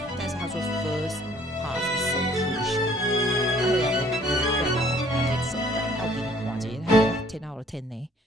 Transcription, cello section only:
0.09 F#2
0.50 G#2
1.33 E2
1.73 F#2
2.55 A2
2.98 B2
4.22 D3
4.64 E2
5.07 E2
5.52 A2
6.89 A2

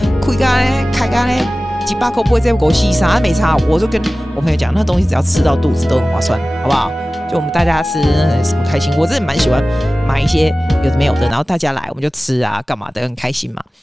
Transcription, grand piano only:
0.00 G#3 C#4 G#4
0.05 F#3 A4
0.13 A#4
2.67 A3 C#4 D#4
2.72 F#4 B4
5.34 G#3 B3 E4
5.39 F#4 A#4
5.47 B4
8.03 G3 D#4 F4 G4 C5
8.09 G#3
9.36 D3 A#3 G#4 C5
10.68 A#3 C#4 D#4
10.73 F#4 C#5

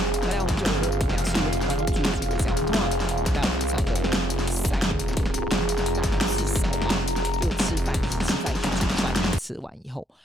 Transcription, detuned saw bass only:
Already playing: F1
0.49 G1
1.01 F1
1.35 F1
2.32 E1
2.59 D#1
2.74 F1
3.26 C2
3.78 F1
4.13 F1
5.52 F1
6.04 G1
6.56 F1
8.64 F1
9.33 F1

